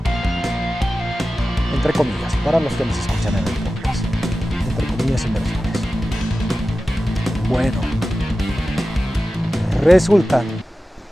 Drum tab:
CC |x---x---x---x---|x---x---x-------|x---------------|----------------|
RD |----------------|----------------|----------------|----------------|
HH |----------------|----------------|----o---o---o---|o---o---o---o---|
SD |----o-------o-o-|----o-------o---|----o-------o---|---oo------oo---|
FT |----------------|--------------o-|----------------|----------------|
BD |o-o-----o-----o-|o-o-----o-------|oooo-oo-oooo-ooo|oooo-ooooooo-ooo|

CC |x---------------|----------------|----------------|
RD |----------------|----------------|x-x-x-x-x-x-x-x-|
HH |----o---o---o---|o---o---o---o---|----------------|
SD |---oo------oo---|----o-------o---|----o-------o---|
FT |----------------|----------------|----------------|
BD |oooo-oo-oooo-ooo|oooo-ooooooo--o-|o-----o-o-------|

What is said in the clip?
Entre comillas, para los que nos escuchan en el podcast. Entre comillas, inversiones. Bueno, resulta